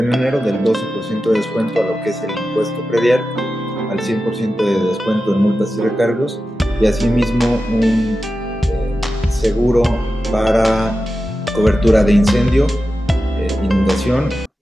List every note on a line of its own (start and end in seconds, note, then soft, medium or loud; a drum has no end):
0.00 6.56 C3 medium
0.11 3.33 E3 medium
0.11 0.41 B3 medium
0.11 0.41 C4 medium
0.11 3.33 C4 medium
0.11 3.33 D4 medium
0.11 0.42 D4 medium
0.11 0.42 E4 medium
0.11 0.42 G4 medium
0.11 0.74 E5 loud
0.51 1.71 G3 medium
0.51 1.71 C4 medium
0.51 1.72 D4 medium
0.51 1.72 E4 medium
0.51 1.72 A4 medium
0.75 1.35 C5 loud
1.35 1.76 B4 medium
1.76 2.25 E5 loud
2.29 2.35 B4 medium
2.37 2.97 C5 medium
2.97 3.34 B4 medium
3.35 5.77 G3 medium
3.35 3.65 A3 medium
3.35 5.77 A3 medium
3.35 3.66 B3 medium
3.35 3.66 C4 medium
3.35 5.77 E4 medium
3.35 3.66 E4 medium
3.35 3.67 G4 medium
3.35 4.00 C5 medium
3.76 4.95 A3 medium
3.76 4.96 B3 medium
3.76 4.96 C4 medium
3.76 4.96 E4 medium
3.76 4.97 G4 medium
3.98 4.60 A4 medium
4.59 4.96 B4 medium
5.00 6.17 C5 medium
5.78 6.59 F3 medium
5.78 6.44 G#3 medium
5.78 6.59 G#3 medium
5.78 6.44 C4 medium
5.78 6.59 D#4 medium
5.78 6.44 D#4 medium
5.78 6.45 F4 medium
5.78 5.87 F#4 medium
5.88 6.48 G4 medium
6.59 8.59 E1 loud
6.59 9.81 D3 medium
6.59 6.89 G3 medium
6.59 9.81 G3 medium
6.59 9.81 B3 medium
6.59 6.90 B3 medium
6.59 6.90 D4 medium
6.59 6.91 E4 medium
6.59 6.91 G4 medium
6.59 7.22 D5 loud
6.59 13.05 E5 medium
6.59 kick loud
6.59 closed hi-hat medium
7.00 8.20 G3 medium
7.00 8.20 B3 medium
7.00 8.20 D4 medium
7.00 8.21 E4 medium
7.00 8.21 A4 medium
7.00 closed hi-hat medium
7.22 7.84 B4 loud
7.42 clap loud
7.42 closed hi-hat medium
7.82 8.23 A4 medium
7.82 open hi-hat soft
8.23 9.41 G4 medium
8.23 closed hi-hat medium
8.63 9.21 E1 loud
8.63 kick medium
8.63 closed hi-hat medium
9.03 clap loud
9.03 closed hi-hat medium
9.24 9.66 E1 loud
9.24 kick loud
9.44 closed hi-hat medium
9.64 9.83 F1 loud
9.84 11.28 F1 loud
9.84 13.06 F3 medium
9.84 10.14 A3 medium
9.84 13.06 A3 medium
9.84 10.14 C4 medium
9.84 14.46 C4 medium
9.84 10.15 E4 medium
9.84 10.15 F4 medium
9.84 10.15 G4 medium
9.84 10.42 C5 loud
9.84 kick loud
9.84 closed hi-hat medium
10.24 11.44 A3 medium
10.24 11.44 C4 medium
10.24 11.45 E4 medium
10.24 11.45 F4 medium
10.24 11.45 G4 medium
10.24 closed hi-hat medium
10.47 11.47 E5 loud
10.66 clap loud
10.66 closed hi-hat medium
11.06 open hi-hat soft
11.27 11.48 C3 loud
11.47 11.66 F1 loud
11.47 12.24 D5 loud
11.47 closed hi-hat medium
11.67 11.86 F1 loud
11.67 kick loud
11.87 12.26 F1 loud
11.87 kick medium
11.87 closed hi-hat medium
12.27 12.47 A1 loud
12.27 12.85 C5 loud
12.27 clap loud
12.27 closed hi-hat medium
12.48 13.06 A1 loud
12.48 kick medium
12.69 closed hi-hat medium
13.08 14.46 C2 loud
13.08 14.46 E3 medium
13.08 14.46 G3 medium
13.08 13.38 B3 medium
13.08 13.39 C4 medium
13.08 14.46 D4 medium
13.08 13.39 D4 medium
13.08 13.39 E4 medium
13.08 13.40 G4 medium
13.08 13.70 E5 loud
13.08 kick loud
13.08 closed hi-hat medium
13.48 14.46 G3 medium
13.48 14.46 C4 medium
13.48 14.46 D4 medium
13.48 14.46 E4 medium
13.48 13.57 G#4 medium
13.48 closed hi-hat medium
13.58 14.46 A4 medium
13.71 14.33 C5 loud
13.90 clap loud
13.90 closed hi-hat medium
14.31 14.46 B4 medium
14.31 open hi-hat soft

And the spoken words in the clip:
en enero del 12% de descuento a lo que es el impuesto predial, al 100% de descuento en multas y recargos y asimismo un eh, seguro para cobertura de incendio, eh, inundación